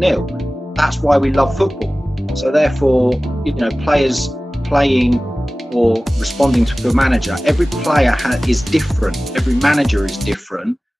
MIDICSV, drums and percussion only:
0, 0, Header, 1, 2, 480
1, 0, Start_track
1, 0, Key_signature, 0, "major"
1, 0, Tempo, 472441
1, 405, Time_signature, 4, 2, 24, 8
1, 10508, End_track
2, 0, Start_track
2, 0, Title_t, "Drums"
2, 289, Note_on_c, 9, 42, 46
2, 391, Note_off_c, 9, 42, 0
2, 403, Note_on_c, 9, 42, 60
2, 504, Note_off_c, 9, 42, 0
2, 771, Note_on_c, 9, 42, 47
2, 872, Note_off_c, 9, 42, 0
2, 884, Note_on_c, 9, 42, 60
2, 986, Note_off_c, 9, 42, 0
2, 1250, Note_on_c, 9, 42, 48
2, 1352, Note_off_c, 9, 42, 0
2, 1363, Note_on_c, 9, 42, 58
2, 1465, Note_off_c, 9, 42, 0
2, 1729, Note_on_c, 9, 42, 47
2, 1831, Note_off_c, 9, 42, 0
2, 1844, Note_on_c, 9, 42, 57
2, 1946, Note_off_c, 9, 42, 0
2, 2210, Note_on_c, 9, 42, 48
2, 2312, Note_off_c, 9, 42, 0
2, 2324, Note_on_c, 9, 42, 63
2, 2425, Note_off_c, 9, 42, 0
2, 2691, Note_on_c, 9, 42, 51
2, 2792, Note_off_c, 9, 42, 0
2, 2805, Note_on_c, 9, 42, 61
2, 2906, Note_off_c, 9, 42, 0
2, 3171, Note_on_c, 9, 42, 50
2, 3273, Note_off_c, 9, 42, 0
2, 3286, Note_on_c, 9, 42, 64
2, 3387, Note_off_c, 9, 42, 0
2, 3650, Note_on_c, 9, 42, 50
2, 3752, Note_off_c, 9, 42, 0
2, 3764, Note_on_c, 9, 42, 62
2, 3866, Note_off_c, 9, 42, 0
2, 4130, Note_on_c, 9, 42, 49
2, 4232, Note_off_c, 9, 42, 0
2, 4244, Note_on_c, 9, 42, 66
2, 4345, Note_off_c, 9, 42, 0
2, 4609, Note_on_c, 9, 42, 53
2, 4711, Note_off_c, 9, 42, 0
2, 4724, Note_on_c, 9, 42, 65
2, 4825, Note_off_c, 9, 42, 0
2, 5090, Note_on_c, 9, 42, 54
2, 5192, Note_off_c, 9, 42, 0
2, 5205, Note_on_c, 9, 42, 62
2, 5307, Note_off_c, 9, 42, 0
2, 5570, Note_on_c, 9, 42, 52
2, 5671, Note_off_c, 9, 42, 0
2, 5685, Note_on_c, 9, 42, 64
2, 5787, Note_off_c, 9, 42, 0
2, 5811, Note_on_c, 9, 42, 37
2, 5913, Note_off_c, 9, 42, 0
2, 6050, Note_on_c, 9, 42, 52
2, 6152, Note_off_c, 9, 42, 0
2, 6165, Note_on_c, 9, 42, 56
2, 6165, Note_on_c, 9, 49, 104
2, 6166, Note_on_c, 9, 36, 117
2, 6169, Note_on_c, 9, 82, 56
2, 6267, Note_off_c, 9, 42, 0
2, 6267, Note_off_c, 9, 49, 0
2, 6268, Note_off_c, 9, 36, 0
2, 6270, Note_off_c, 9, 82, 0
2, 6291, Note_on_c, 9, 42, 27
2, 6294, Note_on_c, 9, 82, 33
2, 6392, Note_off_c, 9, 42, 0
2, 6396, Note_off_c, 9, 82, 0
2, 6405, Note_on_c, 9, 46, 102
2, 6405, Note_on_c, 9, 51, 74
2, 6507, Note_off_c, 9, 46, 0
2, 6507, Note_off_c, 9, 51, 0
2, 6530, Note_on_c, 9, 42, 56
2, 6533, Note_on_c, 9, 82, 66
2, 6632, Note_off_c, 9, 42, 0
2, 6635, Note_off_c, 9, 82, 0
2, 6644, Note_on_c, 9, 38, 120
2, 6645, Note_on_c, 9, 42, 56
2, 6646, Note_on_c, 9, 36, 117
2, 6649, Note_on_c, 9, 82, 56
2, 6746, Note_off_c, 9, 38, 0
2, 6747, Note_off_c, 9, 36, 0
2, 6747, Note_off_c, 9, 42, 0
2, 6750, Note_off_c, 9, 82, 0
2, 6771, Note_on_c, 9, 42, 28
2, 6775, Note_on_c, 9, 82, 31
2, 6873, Note_off_c, 9, 42, 0
2, 6876, Note_off_c, 9, 82, 0
2, 6884, Note_on_c, 9, 46, 106
2, 6884, Note_on_c, 9, 51, 73
2, 6985, Note_off_c, 9, 46, 0
2, 6985, Note_off_c, 9, 51, 0
2, 7011, Note_on_c, 9, 42, 56
2, 7012, Note_on_c, 9, 36, 62
2, 7014, Note_on_c, 9, 82, 65
2, 7112, Note_off_c, 9, 42, 0
2, 7113, Note_off_c, 9, 36, 0
2, 7116, Note_off_c, 9, 82, 0
2, 7123, Note_on_c, 9, 42, 55
2, 7126, Note_on_c, 9, 36, 117
2, 7127, Note_on_c, 9, 82, 54
2, 7225, Note_off_c, 9, 42, 0
2, 7228, Note_off_c, 9, 36, 0
2, 7229, Note_off_c, 9, 82, 0
2, 7249, Note_on_c, 9, 42, 28
2, 7252, Note_on_c, 9, 82, 34
2, 7350, Note_off_c, 9, 42, 0
2, 7354, Note_off_c, 9, 82, 0
2, 7363, Note_on_c, 9, 46, 110
2, 7363, Note_on_c, 9, 51, 79
2, 7465, Note_off_c, 9, 46, 0
2, 7465, Note_off_c, 9, 51, 0
2, 7490, Note_on_c, 9, 42, 57
2, 7494, Note_on_c, 9, 82, 66
2, 7592, Note_off_c, 9, 42, 0
2, 7595, Note_off_c, 9, 82, 0
2, 7604, Note_on_c, 9, 38, 121
2, 7605, Note_on_c, 9, 42, 56
2, 7606, Note_on_c, 9, 36, 118
2, 7608, Note_on_c, 9, 82, 55
2, 7706, Note_off_c, 9, 38, 0
2, 7706, Note_off_c, 9, 42, 0
2, 7707, Note_off_c, 9, 36, 0
2, 7710, Note_off_c, 9, 82, 0
2, 7729, Note_on_c, 9, 42, 27
2, 7733, Note_on_c, 9, 82, 34
2, 7831, Note_off_c, 9, 42, 0
2, 7834, Note_off_c, 9, 82, 0
2, 7843, Note_on_c, 9, 46, 110
2, 7843, Note_on_c, 9, 51, 77
2, 7945, Note_off_c, 9, 46, 0
2, 7945, Note_off_c, 9, 51, 0
2, 7970, Note_on_c, 9, 42, 55
2, 7973, Note_on_c, 9, 82, 68
2, 8071, Note_off_c, 9, 42, 0
2, 8075, Note_off_c, 9, 82, 0
2, 8083, Note_on_c, 9, 42, 53
2, 8086, Note_on_c, 9, 36, 127
2, 8087, Note_on_c, 9, 82, 52
2, 8185, Note_off_c, 9, 42, 0
2, 8187, Note_off_c, 9, 36, 0
2, 8188, Note_off_c, 9, 82, 0
2, 8209, Note_on_c, 9, 42, 27
2, 8213, Note_on_c, 9, 82, 33
2, 8311, Note_off_c, 9, 42, 0
2, 8314, Note_off_c, 9, 82, 0
2, 8323, Note_on_c, 9, 46, 103
2, 8323, Note_on_c, 9, 51, 69
2, 8424, Note_off_c, 9, 46, 0
2, 8424, Note_off_c, 9, 51, 0
2, 8450, Note_on_c, 9, 42, 56
2, 8453, Note_on_c, 9, 82, 66
2, 8551, Note_off_c, 9, 42, 0
2, 8555, Note_off_c, 9, 82, 0
2, 8565, Note_on_c, 9, 38, 123
2, 8566, Note_on_c, 9, 36, 122
2, 8566, Note_on_c, 9, 42, 55
2, 8569, Note_on_c, 9, 82, 55
2, 8667, Note_off_c, 9, 38, 0
2, 8667, Note_off_c, 9, 42, 0
2, 8668, Note_off_c, 9, 36, 0
2, 8671, Note_off_c, 9, 82, 0
2, 8691, Note_on_c, 9, 42, 27
2, 8695, Note_on_c, 9, 82, 32
2, 8793, Note_off_c, 9, 42, 0
2, 8797, Note_off_c, 9, 82, 0
2, 8805, Note_on_c, 9, 38, 39
2, 8805, Note_on_c, 9, 46, 110
2, 8805, Note_on_c, 9, 51, 74
2, 8906, Note_off_c, 9, 38, 0
2, 8907, Note_off_c, 9, 46, 0
2, 8907, Note_off_c, 9, 51, 0
2, 8932, Note_on_c, 9, 42, 55
2, 8935, Note_on_c, 9, 82, 64
2, 9033, Note_off_c, 9, 42, 0
2, 9037, Note_off_c, 9, 82, 0
2, 9045, Note_on_c, 9, 42, 53
2, 9046, Note_on_c, 9, 36, 124
2, 9049, Note_on_c, 9, 82, 54
2, 9147, Note_off_c, 9, 42, 0
2, 9148, Note_off_c, 9, 36, 0
2, 9151, Note_off_c, 9, 82, 0
2, 9172, Note_on_c, 9, 42, 26
2, 9176, Note_on_c, 9, 82, 34
2, 9274, Note_off_c, 9, 42, 0
2, 9277, Note_off_c, 9, 82, 0
2, 9286, Note_on_c, 9, 46, 114
2, 9286, Note_on_c, 9, 51, 75
2, 9388, Note_off_c, 9, 46, 0
2, 9388, Note_off_c, 9, 51, 0
2, 9413, Note_on_c, 9, 42, 54
2, 9416, Note_on_c, 9, 82, 66
2, 9514, Note_off_c, 9, 42, 0
2, 9518, Note_off_c, 9, 82, 0
2, 9526, Note_on_c, 9, 36, 127
2, 9526, Note_on_c, 9, 38, 118
2, 9527, Note_on_c, 9, 42, 53
2, 9531, Note_on_c, 9, 82, 53
2, 9627, Note_off_c, 9, 36, 0
2, 9628, Note_off_c, 9, 38, 0
2, 9629, Note_off_c, 9, 42, 0
2, 9632, Note_off_c, 9, 82, 0
2, 9651, Note_on_c, 9, 42, 27
2, 9655, Note_on_c, 9, 82, 33
2, 9753, Note_off_c, 9, 42, 0
2, 9757, Note_off_c, 9, 82, 0
2, 9767, Note_on_c, 9, 46, 111
2, 9767, Note_on_c, 9, 51, 77
2, 9869, Note_off_c, 9, 46, 0
2, 9869, Note_off_c, 9, 51, 0
2, 9891, Note_on_c, 9, 42, 52
2, 9895, Note_on_c, 9, 82, 66
2, 9993, Note_off_c, 9, 42, 0
2, 9996, Note_off_c, 9, 82, 0
2, 10005, Note_on_c, 9, 42, 52
2, 10006, Note_on_c, 9, 36, 127
2, 10009, Note_on_c, 9, 82, 54
2, 10107, Note_off_c, 9, 36, 0
2, 10107, Note_off_c, 9, 42, 0
2, 10111, Note_off_c, 9, 82, 0
2, 10132, Note_on_c, 9, 42, 26
2, 10136, Note_on_c, 9, 82, 32
2, 10234, Note_off_c, 9, 42, 0
2, 10238, Note_off_c, 9, 82, 0
2, 10246, Note_on_c, 9, 46, 108
2, 10246, Note_on_c, 9, 51, 71
2, 10348, Note_off_c, 9, 46, 0
2, 10348, Note_off_c, 9, 51, 0
2, 10372, Note_on_c, 9, 42, 53
2, 10376, Note_on_c, 9, 82, 66
2, 10474, Note_off_c, 9, 42, 0
2, 10477, Note_off_c, 9, 82, 0
2, 10508, End_track
0, 0, End_of_file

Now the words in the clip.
0 that's why we love football. So therefore, you know, players playing or responding to a manager, every player ha- is different. Every manager is different.